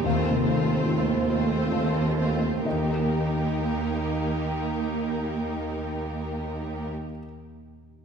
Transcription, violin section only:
\new Staff \with { instrumentName = "Violin section" } { \time 3/4 \key ees \major \tempo 4 = 66 <f' c''>8 <f' c''>4 <f' c''>4 <f' c''>8 | <g' bes'>2.~ | <g' bes'>2. | }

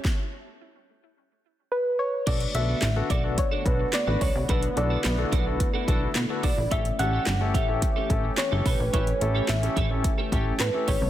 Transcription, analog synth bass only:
\new Staff \with { instrumentName = "Analog synth bass" } { \clef bass \time 4/4 \key b \minor \tempo 4 = 108 r1 | b,,8 b,,8 a,,8 b,,8. r16 b,,8 r16 a,,16 cis,16 c,16 | b,,8 b,,8 b,,8 b,,8. r16 b,,8 b,16 r16 b,,16 ais,,16 | a,,8 a,,8 g,,8 a,,8. r16 a,,8 r16 g,,16 b,,16 ais,,16 |
a,,8 a,,8 a,,8 a,,8. r16 a,,8 a,16 r16 a,,16 c,16 | }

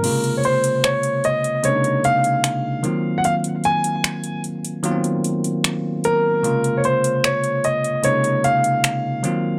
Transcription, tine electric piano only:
\new Staff \with { instrumentName = "Tine electric piano" } { \time 4/4 \key bes \minor \tempo 4 = 75 <c des aes bes f'>4.~ <c des aes bes f'>16 r16 <c des aes bes d' ees'>4. <ees ges bes c' f'>8~ | <ees ges bes c' f'>4~ <ees ges bes c' f'>16 r8. <ees ges bes ces' c' f'>4.~ <ees ges bes ces' c' f'>16 r16 | <c des aes bes f'>4.~ <c des aes bes f'>16 r16 <c des aes bes ees'>4. <ees ges bes c' f'>8 | }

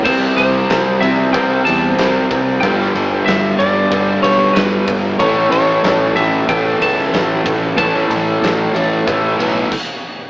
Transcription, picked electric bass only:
\new Staff \with { instrumentName = "Picked electric bass" } { \clef bass \time 4/4 \key g \lydian \tempo 4 = 93 c,8 c,8 c,8 c,8 c,8 e,8 c,8 c,8 | g,,8 g,,8 g,,8 g,,8 g,,8 b,,8 g,,8 g,,8 | a,,8 a,,8 a,,8 a,,8 a,,8 cis,8 a,,8 a,,8 | a,,8 a,,8 a,,8 a,,8 a,,8 b,,8 r4 | }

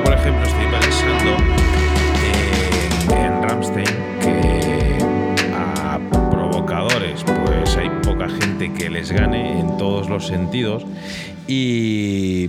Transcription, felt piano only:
<<
  \new Staff \with { instrumentName = "Felt piano" } { \time 4/4 \key e \minor \tempo 4 = 79 <fis c' e'>4. <fis c' e'>8 r2 | r1 | r1 | r1 | }
  \new Staff \with { instrumentName = "Felt piano" } { \time 4/4 \key e \minor e''2.~ e''8 r8 | <g, a ais b d' fis'>4 r8 <g, a b d' fis'>8 r8 <g, a b d' fis'>4 r8 | <e, g b d' fis'>4 r8 <e, g b d' fis'>4 r4. | <e, g b d' fis'>1 | }
>>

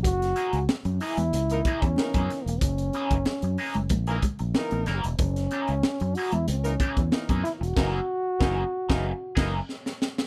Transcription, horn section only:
\new Staff \with { instrumentName = "Horn section" } { \time 4/4 \key fis \mixolydian \tempo 4 = 93 r2 r16 <e ais dis' ais'>16 r8 <e ais dis' ais'>8. r16 | r2 r16 <e ais dis' ais'>16 r8 <e ais dis' ais'>8. r16 | r2 r16 <e ais dis' ais'>16 r8 <e ais dis' ais'>8. r16 | <e ais dis' ais'>8 r8 <e ais dis' ais'>8 r16 <e ais dis' ais'>8 r16 <e ais dis' ais'>8 r4 | }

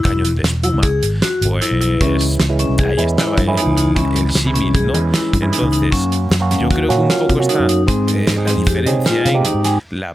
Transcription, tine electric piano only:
\new Staff \with { instrumentName = "Tine electric piano" } { \time 5/4 \key des \lydian \tempo 4 = 153 << { r1 r4 | r1 r4 | r1 r4 | r1 r4 |
r2 r8 des''8 ees''8 f''8 g''8 aes''8 | } \\ { r1 r4 | <fes aes des' fes'>4 r16 <fes aes des' fes'>4 r16 <fes aes des' fes'>4 r16 <fes aes des' fes'>4 r16 | <fes aes des' fes'>4 r16 <fes aes des' fes'>4 r16 <fes aes des' fes'>4 r16 <fes aes des' fes'>4 r16 | <ges bes des' ges'>4 r16 <ges bes des' ges'>4 r16 <ges bes des' ges'>4 r16 <ges bes des' ges'>4 r16 |
<aes c' ees' aes'>4 r16 <aes c' ees' aes'>4 r16 <aes c' ees' aes'>4 r16 <aes c' ees' g'>4 r16 | } >> }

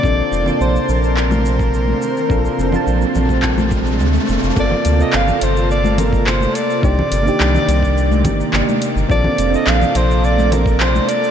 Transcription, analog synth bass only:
\new Staff \with { instrumentName = "Analog synth bass" } { \clef bass \time 4/4 \key bes \major \tempo 4 = 106 bes,,16 r16 f,,16 r16 bes,,16 r16 bes,,4.~ bes,,16 r8. | bes,,16 r16 f,,16 r16 bes,,16 r16 bes,,4. d,16 r16 f,,16 f,,16 | g,,16 r16 d,16 r16 g,,16 r16 g,,4.~ g,,16 r8. | c,16 r16 g,,16 r16 c,16 r16 c,4 g,,16 r16 g,,16 r8 g,,16 |
bes,,16 r16 f,,16 r16 bes,,16 r16 bes,,4.~ bes,,16 r8. | }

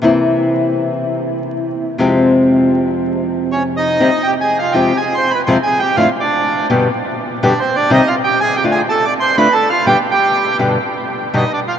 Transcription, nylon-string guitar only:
\new Staff \with { instrumentName = "Nylon-string guitar" } { \clef bass \time 4/4 \key f \minor \tempo 4 = 122 <c e bes c' e'>1 | <f, c f aes c' g'>1 | \key c \minor <c ees g c' g'>8 r4 <f, c f aes c' f'>8 r4 <f, c f aes c' f'>8 r8 | <f, a, d a d' f'>8 r4 <g, b, d g b g'>8 r4 <g, b, d g b g'>8 r8 |
<c ees g c' g'>8 r4 <d a d' f'>8 r4 <d a d' f'>8 r8 | <g, b, d g b g'>8 r4 <g, b, d g b g'>8 r4 <g, b, d g b g'>8 r8 | }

